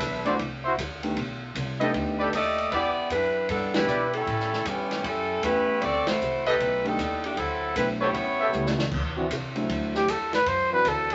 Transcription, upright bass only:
0.00 0.38 B1 medium
0.39 0.77 C2 medium
0.78 1.16 D2 medium
1.16 1.54 B1 medium
1.55 1.93 C2 medium
1.94 2.32 D2 medium
2.33 2.70 D#2 medium
2.72 2.95 E2 medium
2.96 muted upright bass stroke soft
3.10 3.48 F#2 medium
3.49 3.87 G2 medium
3.87 4.25 B2 medium
4.27 4.64 A2 medium
4.65 5.03 G2 medium
5.04 5.42 F#2 medium
5.43 5.80 E2 medium
5.81 6.05 D2 medium
6.06 muted upright bass stroke soft
6.21 6.58 C2 medium
6.60 6.97 B1 medium
6.98 7.36 D#2 medium
7.37 7.74 D2 medium
7.76 8.13 B1 medium
8.14 8.52 A1 medium
8.53 8.90 C#2 medium
8.92 9.29 D2 medium
9.30 9.68 C2 medium
9.69 10.06 D2 medium
10.08 10.45 E2 medium
10.46 10.84 F#2 medium
10.85 11.15 D2 medium

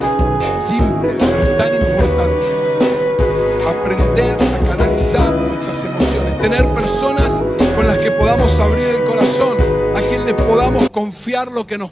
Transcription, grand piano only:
0.00 0.39 C#3 medium
0.00 0.39 C#4 medium
0.00 0.39 D#4 medium
0.00 0.40 F4 medium
0.00 0.40 B4 medium
0.79 1.19 F#3 medium
0.79 1.19 C#4 medium
0.79 1.19 D#4 medium
0.79 1.19 E4 medium
0.79 1.20 G#4 medium
0.79 1.20 A#4 medium
1.19 1.84 E3 medium
1.19 1.85 B3 medium
1.19 1.85 D4 medium
1.19 1.85 F#4 medium
1.19 1.27 G4 medium
1.28 1.89 G#4 medium
1.98 2.92 D#3 medium
1.98 2.92 D#4 medium
1.98 2.92 F#4 medium
1.98 2.92 G4 medium
1.98 2.93 B4 medium
1.98 2.93 C#5 loud
3.18 3.84 G#3 medium
3.18 3.84 D#4 medium
3.18 3.84 F#4 medium
3.18 3.85 G#4 medium
3.18 3.85 B4 loud
3.18 3.39 G#5 medium
3.41 3.58 B5 medium
3.60 3.80 A#5 medium
3.81 4.18 G#5 medium
3.98 4.62 G#3 medium
3.98 4.62 D#4 medium
3.98 4.62 F#4 medium
3.98 4.62 B4 medium
3.98 4.63 C#5 medium
4.20 4.37 F#5 medium
4.39 4.76 F#5 medium
4.78 5.10 D#3 medium
4.78 5.10 G#3 loud
4.78 5.11 F#4 loud
4.78 5.11 A#4 loud
4.78 5.11 B4 loud
4.78 5.16 E5 medium
5.17 5.98 C#3 loud
5.17 5.98 C#4 medium
5.17 5.98 D#4 medium
5.17 5.99 E4 medium
5.17 5.99 B4 loud
6.37 6.78 C#3 medium
6.37 6.78 C#4 medium
6.37 6.78 D#4 medium
6.37 6.79 F4 medium
6.37 6.79 B4 medium
7.19 7.59 F#3 medium
7.19 7.59 C#4 medium
7.19 7.59 D#4 medium
7.19 7.59 E4 medium
7.19 7.59 G#4 medium
7.19 7.60 A#4 medium
7.58 8.24 E3 medium
7.58 8.24 B3 medium
7.58 8.24 D4 medium
7.58 8.25 F#4 medium
7.58 8.25 G#4 medium
8.38 9.32 D#3 medium
8.38 9.32 D#4 medium
8.38 9.32 F#4 medium
8.38 9.32 G4 medium
8.38 9.32 B4 medium
8.38 9.33 C#5 medium
9.58 10.24 G#3 medium
9.58 10.24 D#4 medium
9.58 10.24 F#4 medium
9.58 10.24 G#4 medium
9.58 10.25 B4 loud
10.37 10.88 G#3 medium
10.37 10.88 D#4 medium
10.37 10.88 F#4 medium
10.37 10.88 B4 medium
10.37 10.88 C#5 loud

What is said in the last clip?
simple, pero es tan importante aprender a canalizar nuestras emociones, tener personas con las que podamos abrir el corazón, a quien les podamos confiar lo que nos